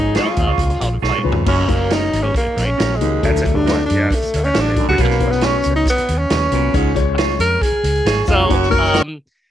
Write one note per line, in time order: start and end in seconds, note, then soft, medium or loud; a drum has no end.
0.00 0.17 G#1 medium
0.00 0.33 F3 medium
0.00 1.22 F3 loud
0.00 0.33 G#3 medium
0.00 1.22 G#3 medium
0.00 0.33 C#4 medium
0.00 1.22 C#4 medium
0.00 0.16 D#4 medium
0.00 0.33 G#4 medium
0.00 1.22 G#4 loud
0.15 0.29 F4 medium
0.15 1.00 F4 medium
0.15 0.29 G#4 medium
0.15 0.29 C#5 medium
0.15 snare medium
0.15 closed hi-hat medium
0.36 0.45 D#2 medium
0.36 kick medium
0.36 closed hi-hat medium
0.47 0.56 C#2 medium
0.47 0.59 F4 soft
0.47 0.59 G#4 medium
0.47 0.59 C#5 medium
0.58 0.74 C#2 medium
0.58 kick medium
0.58 closed hi-hat medium
0.70 closed hi-hat soft
0.81 0.97 A#1 medium
0.81 closed hi-hat medium
1.02 1.11 B1 medium
1.02 1.17 F4 medium
1.02 1.17 G#4 medium
1.02 1.17 C#5 medium
1.02 snare medium
1.18 mid tom medium
1.23 1.33 C#2 medium
1.23 1.42 A#2 medium
1.23 1.40 F3 medium
1.23 1.40 G#3 medium
1.23 1.40 C#4 medium
1.23 1.40 B4 medium
1.32 floor tom loud
1.36 1.44 D#2 medium
1.46 2.10 F#1 loud
1.46 1.65 F#2 loud
1.46 1.62 F#3 medium
1.46 1.62 A#3 medium
1.46 1.62 C#4 medium
1.46 1.71 C#4 medium
1.46 1.62 A#4 medium
1.46 kick medium
1.46 crash medium
1.68 2.31 F#3 medium
1.68 2.31 A#3 medium
1.68 1.95 A#3 medium
1.68 2.32 C#4 medium
1.68 2.31 A#4 medium
1.68 kick medium
1.68 closed hi-hat medium
1.90 2.05 C#4 medium
1.90 2.24 D#4 medium
1.90 2.05 F#4 medium
1.90 2.05 A#4 medium
1.90 snare loud
1.90 closed hi-hat medium
2.13 2.30 G#1 loud
2.13 closed hi-hat medium
2.22 2.36 C#4 medium
2.35 2.67 A#3 medium
2.35 kick medium
2.35 closed hi-hat medium
2.47 muted fingered electric bass stroke soft
2.57 2.73 A#1 medium
2.57 snare soft
2.57 closed hi-hat medium
2.66 2.98 C#4 medium
2.78 3.02 A#1 medium
2.78 2.93 C#4 medium
2.78 2.93 F#4 medium
2.78 2.93 A#4 medium
2.78 snare loud
2.78 closed hi-hat medium
2.97 3.16 F#3 medium
2.97 3.28 G#3 medium
3.01 3.18 C#2 medium
3.01 3.19 D#2 medium
3.01 3.17 A#3 medium
3.01 3.17 C#4 medium
3.01 3.17 D#4 medium
3.01 closed hi-hat medium
3.21 3.86 D2 loud
3.21 3.41 D2 medium
3.21 3.38 F#3 medium
3.21 3.38 A3 medium
3.21 3.38 D4 medium
3.21 3.39 A4 medium
3.21 kick medium
3.21 closed hi-hat medium
3.27 3.57 A3 medium
3.35 snare soft
3.43 4.07 F#3 medium
3.43 4.07 A3 medium
3.43 4.07 D4 medium
3.43 4.07 A4 medium
3.43 kick medium
3.43 closed hi-hat medium
3.56 3.84 D4 medium
3.66 3.81 D4 medium
3.66 3.81 F#4 medium
3.66 3.81 A4 medium
3.66 snare medium
3.66 closed hi-hat medium
3.86 4.16 D4 medium
3.86 closed hi-hat medium
3.91 4.06 F#2 medium
4.11 kick medium
4.11 closed hi-hat medium
4.15 4.46 A3 medium
4.22 muted fingered electric bass stroke soft
4.22 closed hi-hat soft
4.34 4.50 D2 medium
4.34 closed hi-hat medium
4.44 4.62 C#4 loud
4.44 closed hi-hat soft
4.54 4.80 A1 medium
4.54 4.69 D4 medium
4.54 4.69 F#4 loud
4.54 4.69 A4 loud
4.54 snare loud
4.54 closed hi-hat medium
4.60 4.87 D4 medium
4.76 4.95 F#2 medium
4.76 4.92 F#3 medium
4.76 4.93 A3 medium
4.76 4.93 D4 medium
4.76 4.93 A4 medium
4.76 kick medium
4.76 closed hi-hat medium
4.88 4.96 C#2 medium
4.88 5.04 F#4 loud
4.97 5.62 B1 loud
4.97 5.17 B2 loud
4.97 5.14 F#3 medium
4.97 5.14 B3 medium
4.97 5.14 C#4 medium
4.97 5.15 B4 medium
4.97 kick medium
4.97 closed hi-hat medium
5.02 5.32 A#3 loud
5.10 snare soft
5.20 5.83 F#3 medium
5.20 5.83 B3 medium
5.20 5.83 C#4 medium
5.20 5.83 B4 medium
5.20 kick medium
5.20 closed hi-hat medium
5.31 5.47 B3 loud
5.31 snare soft
5.41 5.57 F#4 medium
5.41 5.57 B4 medium
5.41 5.57 C#5 loud
5.41 snare loud
5.41 closed hi-hat medium
5.46 5.74 C#4 medium
5.64 5.82 C#2 loud
5.64 closed hi-hat medium
5.76 5.88 D#4 loud
5.86 kick medium
5.86 closed hi-hat medium
5.90 6.20 B3 loud
5.98 muted fingered electric bass stroke soft
5.98 closed hi-hat soft
6.08 6.25 D#2 medium
6.08 closed hi-hat medium
6.18 7.00 C#4 loud
6.30 6.47 D#2 medium
6.30 6.45 F#4 medium
6.30 6.45 B4 medium
6.30 6.45 C#5 loud
6.30 snare loud
6.30 closed hi-hat medium
6.51 6.68 C2 loud
6.51 6.71 A#2 medium
6.51 6.68 F#3 medium
6.51 6.68 B3 medium
6.51 6.68 C#4 medium
6.51 6.68 B4 medium
6.51 closed hi-hat medium
6.73 7.37 C#2 medium
6.73 6.93 G#2 medium
6.73 6.90 G#3 medium
6.73 6.90 C#4 medium
6.73 6.90 F4 medium
6.73 6.90 C#5 loud
6.73 kick loud
6.73 closed hi-hat medium
6.94 7.58 G#3 medium
6.94 7.58 C#4 medium
6.94 7.58 F4 medium
6.94 7.59 C#5 loud
6.94 kick medium
6.94 closed hi-hat medium
7.18 7.33 F4 medium
7.18 7.33 G#4 medium
7.18 7.33 C#5 medium
7.18 snare loud
7.18 closed hi-hat medium
7.39 7.56 F2 medium
7.39 7.64 A#4 loud
7.39 closed hi-hat medium
7.61 8.28 G#4 loud
7.61 kick medium
7.61 closed hi-hat medium
7.72 muted fingered electric bass stroke soft
7.84 8.00 C#2 medium
7.84 closed hi-hat medium
7.95 closed hi-hat soft
8.05 8.22 G#1 medium
8.05 8.20 F4 medium
8.05 8.21 G#4 medium
8.05 8.21 C#5 medium
8.05 snare loud
8.05 closed hi-hat medium
8.27 8.45 F1 loud
8.27 8.46 A#2 medium
8.27 8.43 G#3 medium
8.27 8.43 C#4 medium
8.27 8.44 F4 medium
8.27 8.47 F4 medium
8.27 8.44 C#5 medium
8.27 kick loud
8.27 closed hi-hat medium
8.46 8.65 A#3 medium
8.46 8.65 C#4 medium
8.46 8.65 F#4 medium
8.46 8.52 G#4 medium
8.50 9.03 F#1 loud
8.50 8.68 F#2 loud
8.50 8.70 F#4 medium
8.50 8.66 C#5 medium
8.50 9.03 C#5 medium
8.50 9.03 C#6 medium
8.50 kick medium
8.50 closed hi-hat medium
8.63 snare soft
8.70 9.03 A#3 medium
8.70 9.03 C#4 medium
8.70 9.03 F#4 medium
8.70 9.03 A#4 loud
8.70 9.03 C#5 medium
8.70 kick medium
8.70 closed hi-hat medium
8.84 snare soft
8.94 9.03 C#4 medium
8.94 9.03 F#4 medium
8.94 9.03 A#4 medium
8.94 snare medium
8.94 closed hi-hat medium